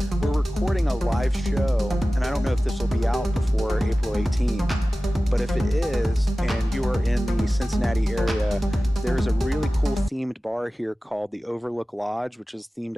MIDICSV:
0, 0, Header, 1, 4, 480
1, 0, Start_track
1, 0, Tempo, 447761
1, 1684, Time_signature, 4, 2, 24, 8
1, 10810, End_track
2, 0, Start_track
2, 0, Title_t, "Synth arpeggio sound"
2, 0, Program_c, 0, 84
2, 3, Note_on_c, 0, 55, 81
2, 60, Note_off_c, 0, 55, 0
2, 123, Note_on_c, 0, 53, 102
2, 180, Note_off_c, 0, 53, 0
2, 243, Note_on_c, 0, 56, 111
2, 300, Note_off_c, 0, 56, 0
2, 484, Note_on_c, 0, 67, 75
2, 569, Note_off_c, 0, 67, 0
2, 605, Note_on_c, 0, 56, 82
2, 661, Note_off_c, 0, 56, 0
2, 724, Note_on_c, 0, 55, 80
2, 758, Note_off_c, 0, 55, 0
2, 964, Note_on_c, 0, 55, 80
2, 1020, Note_off_c, 0, 55, 0
2, 1084, Note_on_c, 0, 53, 100
2, 1141, Note_off_c, 0, 53, 0
2, 1203, Note_on_c, 0, 56, 104
2, 1260, Note_off_c, 0, 56, 0
2, 1443, Note_on_c, 0, 55, 77
2, 1528, Note_off_c, 0, 55, 0
2, 1563, Note_on_c, 0, 55, 77
2, 1648, Note_off_c, 0, 55, 0
2, 1683, Note_on_c, 0, 55, 90
2, 1768, Note_off_c, 0, 55, 0
2, 1923, Note_on_c, 0, 55, 83
2, 1980, Note_off_c, 0, 55, 0
2, 2042, Note_on_c, 0, 53, 104
2, 2100, Note_off_c, 0, 53, 0
2, 2163, Note_on_c, 0, 56, 102
2, 2220, Note_off_c, 0, 56, 0
2, 2402, Note_on_c, 0, 67, 76
2, 2488, Note_off_c, 0, 67, 0
2, 2523, Note_on_c, 0, 56, 84
2, 2580, Note_off_c, 0, 56, 0
2, 2642, Note_on_c, 0, 55, 83
2, 2677, Note_off_c, 0, 55, 0
2, 2882, Note_on_c, 0, 55, 76
2, 2968, Note_off_c, 0, 55, 0
2, 3001, Note_on_c, 0, 55, 77
2, 3087, Note_off_c, 0, 55, 0
2, 3122, Note_on_c, 0, 56, 82
2, 3208, Note_off_c, 0, 56, 0
2, 3241, Note_on_c, 0, 55, 78
2, 3327, Note_off_c, 0, 55, 0
2, 3361, Note_on_c, 0, 67, 98
2, 3396, Note_off_c, 0, 67, 0
2, 3481, Note_on_c, 0, 55, 79
2, 3539, Note_off_c, 0, 55, 0
2, 3601, Note_on_c, 0, 55, 88
2, 3687, Note_off_c, 0, 55, 0
2, 3842, Note_on_c, 0, 55, 74
2, 3899, Note_off_c, 0, 55, 0
2, 3962, Note_on_c, 0, 53, 104
2, 4019, Note_off_c, 0, 53, 0
2, 4083, Note_on_c, 0, 56, 106
2, 4140, Note_off_c, 0, 56, 0
2, 4323, Note_on_c, 0, 67, 73
2, 4408, Note_off_c, 0, 67, 0
2, 4443, Note_on_c, 0, 56, 83
2, 4500, Note_off_c, 0, 56, 0
2, 4563, Note_on_c, 0, 55, 81
2, 4597, Note_off_c, 0, 55, 0
2, 4802, Note_on_c, 0, 55, 75
2, 4859, Note_off_c, 0, 55, 0
2, 4923, Note_on_c, 0, 53, 100
2, 4980, Note_off_c, 0, 53, 0
2, 5043, Note_on_c, 0, 56, 108
2, 5100, Note_off_c, 0, 56, 0
2, 5282, Note_on_c, 0, 55, 77
2, 5368, Note_off_c, 0, 55, 0
2, 5403, Note_on_c, 0, 55, 79
2, 5488, Note_off_c, 0, 55, 0
2, 5522, Note_on_c, 0, 55, 85
2, 5608, Note_off_c, 0, 55, 0
2, 5763, Note_on_c, 0, 55, 75
2, 5820, Note_off_c, 0, 55, 0
2, 5883, Note_on_c, 0, 53, 109
2, 5940, Note_off_c, 0, 53, 0
2, 6003, Note_on_c, 0, 56, 113
2, 6060, Note_off_c, 0, 56, 0
2, 6243, Note_on_c, 0, 67, 75
2, 6328, Note_off_c, 0, 67, 0
2, 6363, Note_on_c, 0, 56, 81
2, 6420, Note_off_c, 0, 56, 0
2, 6483, Note_on_c, 0, 55, 83
2, 6518, Note_off_c, 0, 55, 0
2, 6724, Note_on_c, 0, 55, 78
2, 6780, Note_off_c, 0, 55, 0
2, 6844, Note_on_c, 0, 53, 102
2, 6900, Note_off_c, 0, 53, 0
2, 6964, Note_on_c, 0, 56, 102
2, 7021, Note_off_c, 0, 56, 0
2, 7205, Note_on_c, 0, 55, 78
2, 7289, Note_off_c, 0, 55, 0
2, 7325, Note_on_c, 0, 55, 75
2, 7409, Note_off_c, 0, 55, 0
2, 7444, Note_on_c, 0, 55, 90
2, 7529, Note_off_c, 0, 55, 0
2, 7685, Note_on_c, 0, 55, 79
2, 7741, Note_off_c, 0, 55, 0
2, 7804, Note_on_c, 0, 53, 102
2, 7861, Note_off_c, 0, 53, 0
2, 7925, Note_on_c, 0, 56, 113
2, 7981, Note_off_c, 0, 56, 0
2, 8165, Note_on_c, 0, 67, 77
2, 8249, Note_off_c, 0, 67, 0
2, 8284, Note_on_c, 0, 56, 80
2, 8340, Note_off_c, 0, 56, 0
2, 8404, Note_on_c, 0, 55, 84
2, 8438, Note_off_c, 0, 55, 0
2, 8645, Note_on_c, 0, 55, 75
2, 8701, Note_off_c, 0, 55, 0
2, 8764, Note_on_c, 0, 53, 103
2, 8821, Note_off_c, 0, 53, 0
2, 8885, Note_on_c, 0, 56, 107
2, 8941, Note_off_c, 0, 56, 0
2, 9124, Note_on_c, 0, 55, 75
2, 9209, Note_off_c, 0, 55, 0
2, 9244, Note_on_c, 0, 55, 82
2, 9329, Note_off_c, 0, 55, 0
2, 9364, Note_on_c, 0, 55, 88
2, 9449, Note_off_c, 0, 55, 0
2, 9604, Note_on_c, 0, 55, 80
2, 9660, Note_off_c, 0, 55, 0
2, 9723, Note_on_c, 0, 53, 102
2, 9780, Note_off_c, 0, 53, 0
2, 9844, Note_on_c, 0, 56, 109
2, 9900, Note_off_c, 0, 56, 0
2, 10084, Note_on_c, 0, 67, 73
2, 10169, Note_off_c, 0, 67, 0
2, 10204, Note_on_c, 0, 56, 85
2, 10261, Note_off_c, 0, 56, 0
2, 10324, Note_on_c, 0, 55, 81
2, 10358, Note_off_c, 0, 55, 0
2, 10565, Note_on_c, 0, 56, 77
2, 10621, Note_off_c, 0, 56, 0
2, 10684, Note_on_c, 0, 55, 75
2, 10769, Note_off_c, 0, 55, 0
2, 10810, End_track
3, 0, Start_track
3, 0, Title_t, "Sub bass"
3, 0, Program_c, 1, 38
3, 123, Note_on_c, 1, 31, 86
3, 241, Note_off_c, 1, 31, 0
3, 484, Note_on_c, 1, 31, 96
3, 597, Note_off_c, 1, 31, 0
3, 603, Note_on_c, 1, 31, 82
3, 721, Note_off_c, 1, 31, 0
3, 843, Note_on_c, 1, 31, 79
3, 961, Note_off_c, 1, 31, 0
3, 1083, Note_on_c, 1, 31, 84
3, 1201, Note_off_c, 1, 31, 0
3, 1443, Note_on_c, 1, 31, 94
3, 1557, Note_off_c, 1, 31, 0
3, 1563, Note_on_c, 1, 31, 82
3, 1681, Note_off_c, 1, 31, 0
3, 1803, Note_on_c, 1, 31, 75
3, 1921, Note_off_c, 1, 31, 0
3, 2042, Note_on_c, 1, 31, 83
3, 2161, Note_off_c, 1, 31, 0
3, 2403, Note_on_c, 1, 31, 98
3, 2516, Note_off_c, 1, 31, 0
3, 2522, Note_on_c, 1, 31, 83
3, 2640, Note_off_c, 1, 31, 0
3, 2761, Note_on_c, 1, 31, 76
3, 2880, Note_off_c, 1, 31, 0
3, 3003, Note_on_c, 1, 31, 80
3, 3121, Note_off_c, 1, 31, 0
3, 3363, Note_on_c, 1, 31, 95
3, 3477, Note_off_c, 1, 31, 0
3, 3484, Note_on_c, 1, 31, 86
3, 3601, Note_off_c, 1, 31, 0
3, 3724, Note_on_c, 1, 31, 76
3, 3841, Note_off_c, 1, 31, 0
3, 3964, Note_on_c, 1, 31, 81
3, 4082, Note_off_c, 1, 31, 0
3, 4324, Note_on_c, 1, 31, 101
3, 4437, Note_off_c, 1, 31, 0
3, 4444, Note_on_c, 1, 31, 82
3, 4561, Note_off_c, 1, 31, 0
3, 4684, Note_on_c, 1, 31, 81
3, 4801, Note_off_c, 1, 31, 0
3, 4925, Note_on_c, 1, 31, 80
3, 5042, Note_off_c, 1, 31, 0
3, 5284, Note_on_c, 1, 31, 95
3, 5398, Note_off_c, 1, 31, 0
3, 5405, Note_on_c, 1, 31, 83
3, 5522, Note_off_c, 1, 31, 0
3, 5644, Note_on_c, 1, 31, 77
3, 5762, Note_off_c, 1, 31, 0
3, 5885, Note_on_c, 1, 31, 81
3, 6002, Note_off_c, 1, 31, 0
3, 6245, Note_on_c, 1, 31, 91
3, 6359, Note_off_c, 1, 31, 0
3, 6366, Note_on_c, 1, 31, 85
3, 6482, Note_off_c, 1, 31, 0
3, 6605, Note_on_c, 1, 31, 80
3, 6722, Note_off_c, 1, 31, 0
3, 6843, Note_on_c, 1, 31, 78
3, 6961, Note_off_c, 1, 31, 0
3, 7203, Note_on_c, 1, 31, 98
3, 7316, Note_off_c, 1, 31, 0
3, 7323, Note_on_c, 1, 31, 87
3, 7441, Note_off_c, 1, 31, 0
3, 7564, Note_on_c, 1, 31, 79
3, 7681, Note_off_c, 1, 31, 0
3, 7804, Note_on_c, 1, 31, 86
3, 7921, Note_off_c, 1, 31, 0
3, 8163, Note_on_c, 1, 31, 96
3, 8277, Note_off_c, 1, 31, 0
3, 8284, Note_on_c, 1, 31, 84
3, 8401, Note_off_c, 1, 31, 0
3, 8524, Note_on_c, 1, 31, 79
3, 8641, Note_off_c, 1, 31, 0
3, 8764, Note_on_c, 1, 31, 80
3, 8882, Note_off_c, 1, 31, 0
3, 9123, Note_on_c, 1, 31, 99
3, 9236, Note_off_c, 1, 31, 0
3, 9243, Note_on_c, 1, 31, 86
3, 9361, Note_off_c, 1, 31, 0
3, 9483, Note_on_c, 1, 31, 79
3, 9601, Note_off_c, 1, 31, 0
3, 9723, Note_on_c, 1, 31, 84
3, 9841, Note_off_c, 1, 31, 0
3, 10083, Note_on_c, 1, 31, 95
3, 10198, Note_off_c, 1, 31, 0
3, 10204, Note_on_c, 1, 31, 85
3, 10321, Note_off_c, 1, 31, 0
3, 10444, Note_on_c, 1, 31, 78
3, 10561, Note_off_c, 1, 31, 0
3, 10684, Note_on_c, 1, 31, 83
3, 10801, Note_off_c, 1, 31, 0
3, 10810, End_track
4, 0, Start_track
4, 0, Title_t, "Drums"
4, 4, Note_on_c, 9, 46, 112
4, 111, Note_off_c, 9, 46, 0
4, 124, Note_on_c, 9, 42, 65
4, 231, Note_off_c, 9, 42, 0
4, 243, Note_on_c, 9, 36, 126
4, 244, Note_on_c, 9, 42, 66
4, 351, Note_off_c, 9, 36, 0
4, 352, Note_off_c, 9, 42, 0
4, 364, Note_on_c, 9, 42, 69
4, 471, Note_off_c, 9, 42, 0
4, 484, Note_on_c, 9, 46, 107
4, 591, Note_off_c, 9, 46, 0
4, 604, Note_on_c, 9, 42, 70
4, 711, Note_off_c, 9, 42, 0
4, 723, Note_on_c, 9, 36, 127
4, 724, Note_on_c, 9, 42, 73
4, 831, Note_off_c, 9, 36, 0
4, 831, Note_off_c, 9, 42, 0
4, 843, Note_on_c, 9, 42, 72
4, 950, Note_off_c, 9, 42, 0
4, 963, Note_on_c, 9, 46, 112
4, 1070, Note_off_c, 9, 46, 0
4, 1082, Note_on_c, 9, 42, 65
4, 1190, Note_off_c, 9, 42, 0
4, 1203, Note_on_c, 9, 36, 120
4, 1203, Note_on_c, 9, 42, 69
4, 1310, Note_off_c, 9, 36, 0
4, 1310, Note_off_c, 9, 42, 0
4, 1323, Note_on_c, 9, 42, 66
4, 1430, Note_off_c, 9, 42, 0
4, 1442, Note_on_c, 9, 46, 110
4, 1549, Note_off_c, 9, 46, 0
4, 1562, Note_on_c, 9, 42, 65
4, 1669, Note_off_c, 9, 42, 0
4, 1682, Note_on_c, 9, 42, 64
4, 1683, Note_on_c, 9, 36, 127
4, 1789, Note_off_c, 9, 42, 0
4, 1790, Note_off_c, 9, 36, 0
4, 1803, Note_on_c, 9, 42, 68
4, 1910, Note_off_c, 9, 42, 0
4, 1923, Note_on_c, 9, 46, 106
4, 2030, Note_off_c, 9, 46, 0
4, 2042, Note_on_c, 9, 42, 64
4, 2149, Note_off_c, 9, 42, 0
4, 2162, Note_on_c, 9, 42, 64
4, 2163, Note_on_c, 9, 36, 127
4, 2269, Note_off_c, 9, 42, 0
4, 2270, Note_off_c, 9, 36, 0
4, 2283, Note_on_c, 9, 42, 65
4, 2390, Note_off_c, 9, 42, 0
4, 2402, Note_on_c, 9, 46, 115
4, 2509, Note_off_c, 9, 46, 0
4, 2523, Note_on_c, 9, 42, 65
4, 2630, Note_off_c, 9, 42, 0
4, 2642, Note_on_c, 9, 42, 64
4, 2643, Note_on_c, 9, 36, 127
4, 2749, Note_off_c, 9, 42, 0
4, 2750, Note_off_c, 9, 36, 0
4, 2762, Note_on_c, 9, 42, 69
4, 2869, Note_off_c, 9, 42, 0
4, 2882, Note_on_c, 9, 46, 106
4, 2989, Note_off_c, 9, 46, 0
4, 3003, Note_on_c, 9, 42, 61
4, 3110, Note_off_c, 9, 42, 0
4, 3123, Note_on_c, 9, 36, 117
4, 3123, Note_on_c, 9, 42, 66
4, 3230, Note_off_c, 9, 36, 0
4, 3230, Note_off_c, 9, 42, 0
4, 3242, Note_on_c, 9, 42, 66
4, 3350, Note_off_c, 9, 42, 0
4, 3362, Note_on_c, 9, 46, 107
4, 3469, Note_off_c, 9, 46, 0
4, 3483, Note_on_c, 9, 42, 67
4, 3590, Note_off_c, 9, 42, 0
4, 3603, Note_on_c, 9, 36, 123
4, 3603, Note_on_c, 9, 42, 61
4, 3710, Note_off_c, 9, 36, 0
4, 3710, Note_off_c, 9, 42, 0
4, 3723, Note_on_c, 9, 42, 65
4, 3830, Note_off_c, 9, 42, 0
4, 3843, Note_on_c, 9, 46, 105
4, 3950, Note_off_c, 9, 46, 0
4, 3963, Note_on_c, 9, 42, 62
4, 4071, Note_off_c, 9, 42, 0
4, 4083, Note_on_c, 9, 36, 121
4, 4083, Note_on_c, 9, 42, 62
4, 4190, Note_off_c, 9, 36, 0
4, 4190, Note_off_c, 9, 42, 0
4, 4203, Note_on_c, 9, 42, 64
4, 4310, Note_off_c, 9, 42, 0
4, 4322, Note_on_c, 9, 46, 105
4, 4430, Note_off_c, 9, 46, 0
4, 4443, Note_on_c, 9, 42, 61
4, 4550, Note_off_c, 9, 42, 0
4, 4563, Note_on_c, 9, 36, 127
4, 4563, Note_on_c, 9, 42, 64
4, 4670, Note_off_c, 9, 36, 0
4, 4670, Note_off_c, 9, 42, 0
4, 4684, Note_on_c, 9, 42, 63
4, 4791, Note_off_c, 9, 42, 0
4, 4803, Note_on_c, 9, 46, 103
4, 4910, Note_off_c, 9, 46, 0
4, 4924, Note_on_c, 9, 42, 63
4, 5031, Note_off_c, 9, 42, 0
4, 5043, Note_on_c, 9, 36, 121
4, 5043, Note_on_c, 9, 39, 113
4, 5043, Note_on_c, 9, 42, 64
4, 5150, Note_off_c, 9, 36, 0
4, 5150, Note_off_c, 9, 39, 0
4, 5150, Note_off_c, 9, 42, 0
4, 5163, Note_on_c, 9, 42, 62
4, 5271, Note_off_c, 9, 42, 0
4, 5284, Note_on_c, 9, 46, 102
4, 5391, Note_off_c, 9, 46, 0
4, 5403, Note_on_c, 9, 42, 66
4, 5511, Note_off_c, 9, 42, 0
4, 5523, Note_on_c, 9, 36, 118
4, 5523, Note_on_c, 9, 42, 62
4, 5630, Note_off_c, 9, 36, 0
4, 5631, Note_off_c, 9, 42, 0
4, 5644, Note_on_c, 9, 42, 68
4, 5751, Note_off_c, 9, 42, 0
4, 5763, Note_on_c, 9, 46, 98
4, 5870, Note_off_c, 9, 46, 0
4, 5883, Note_on_c, 9, 42, 61
4, 5990, Note_off_c, 9, 42, 0
4, 6002, Note_on_c, 9, 42, 62
4, 6003, Note_on_c, 9, 36, 120
4, 6110, Note_off_c, 9, 36, 0
4, 6110, Note_off_c, 9, 42, 0
4, 6123, Note_on_c, 9, 42, 60
4, 6230, Note_off_c, 9, 42, 0
4, 6242, Note_on_c, 9, 46, 107
4, 6349, Note_off_c, 9, 46, 0
4, 6362, Note_on_c, 9, 42, 64
4, 6469, Note_off_c, 9, 42, 0
4, 6482, Note_on_c, 9, 42, 64
4, 6483, Note_on_c, 9, 36, 123
4, 6589, Note_off_c, 9, 42, 0
4, 6590, Note_off_c, 9, 36, 0
4, 6603, Note_on_c, 9, 42, 67
4, 6710, Note_off_c, 9, 42, 0
4, 6722, Note_on_c, 9, 46, 101
4, 6829, Note_off_c, 9, 46, 0
4, 6842, Note_on_c, 9, 42, 64
4, 6949, Note_off_c, 9, 42, 0
4, 6962, Note_on_c, 9, 39, 115
4, 6962, Note_on_c, 9, 42, 61
4, 6963, Note_on_c, 9, 36, 111
4, 7069, Note_off_c, 9, 39, 0
4, 7069, Note_off_c, 9, 42, 0
4, 7070, Note_off_c, 9, 36, 0
4, 7082, Note_on_c, 9, 42, 63
4, 7189, Note_off_c, 9, 42, 0
4, 7202, Note_on_c, 9, 46, 106
4, 7309, Note_off_c, 9, 46, 0
4, 7322, Note_on_c, 9, 42, 60
4, 7429, Note_off_c, 9, 42, 0
4, 7442, Note_on_c, 9, 42, 63
4, 7443, Note_on_c, 9, 36, 116
4, 7549, Note_off_c, 9, 42, 0
4, 7550, Note_off_c, 9, 36, 0
4, 7562, Note_on_c, 9, 42, 67
4, 7669, Note_off_c, 9, 42, 0
4, 7682, Note_on_c, 9, 46, 106
4, 7790, Note_off_c, 9, 46, 0
4, 7802, Note_on_c, 9, 42, 69
4, 7909, Note_off_c, 9, 42, 0
4, 7922, Note_on_c, 9, 42, 65
4, 7923, Note_on_c, 9, 36, 117
4, 8030, Note_off_c, 9, 36, 0
4, 8030, Note_off_c, 9, 42, 0
4, 8043, Note_on_c, 9, 42, 62
4, 8150, Note_off_c, 9, 42, 0
4, 8162, Note_on_c, 9, 46, 100
4, 8270, Note_off_c, 9, 46, 0
4, 8283, Note_on_c, 9, 42, 65
4, 8390, Note_off_c, 9, 42, 0
4, 8403, Note_on_c, 9, 36, 114
4, 8403, Note_on_c, 9, 42, 66
4, 8510, Note_off_c, 9, 42, 0
4, 8511, Note_off_c, 9, 36, 0
4, 8523, Note_on_c, 9, 42, 67
4, 8630, Note_off_c, 9, 42, 0
4, 8642, Note_on_c, 9, 46, 98
4, 8750, Note_off_c, 9, 46, 0
4, 8763, Note_on_c, 9, 42, 62
4, 8870, Note_off_c, 9, 42, 0
4, 8882, Note_on_c, 9, 39, 127
4, 8882, Note_on_c, 9, 42, 69
4, 8883, Note_on_c, 9, 36, 108
4, 8989, Note_off_c, 9, 39, 0
4, 8989, Note_off_c, 9, 42, 0
4, 8991, Note_off_c, 9, 36, 0
4, 9002, Note_on_c, 9, 42, 62
4, 9109, Note_off_c, 9, 42, 0
4, 9123, Note_on_c, 9, 46, 99
4, 9230, Note_off_c, 9, 46, 0
4, 9243, Note_on_c, 9, 42, 62
4, 9350, Note_off_c, 9, 42, 0
4, 9362, Note_on_c, 9, 42, 68
4, 9363, Note_on_c, 9, 36, 124
4, 9469, Note_off_c, 9, 42, 0
4, 9471, Note_off_c, 9, 36, 0
4, 9483, Note_on_c, 9, 42, 74
4, 9590, Note_off_c, 9, 42, 0
4, 9602, Note_on_c, 9, 46, 102
4, 9709, Note_off_c, 9, 46, 0
4, 9722, Note_on_c, 9, 42, 70
4, 9830, Note_off_c, 9, 42, 0
4, 9842, Note_on_c, 9, 42, 65
4, 9843, Note_on_c, 9, 36, 118
4, 9950, Note_off_c, 9, 42, 0
4, 9951, Note_off_c, 9, 36, 0
4, 9963, Note_on_c, 9, 42, 65
4, 10070, Note_off_c, 9, 42, 0
4, 10083, Note_on_c, 9, 46, 107
4, 10084, Note_on_c, 9, 36, 60
4, 10190, Note_off_c, 9, 46, 0
4, 10191, Note_off_c, 9, 36, 0
4, 10203, Note_on_c, 9, 42, 67
4, 10311, Note_off_c, 9, 42, 0
4, 10323, Note_on_c, 9, 36, 119
4, 10323, Note_on_c, 9, 42, 71
4, 10430, Note_off_c, 9, 42, 0
4, 10431, Note_off_c, 9, 36, 0
4, 10443, Note_on_c, 9, 42, 71
4, 10551, Note_off_c, 9, 42, 0
4, 10563, Note_on_c, 9, 46, 104
4, 10671, Note_off_c, 9, 46, 0
4, 10684, Note_on_c, 9, 42, 65
4, 10791, Note_off_c, 9, 42, 0
4, 10810, End_track
0, 0, End_of_file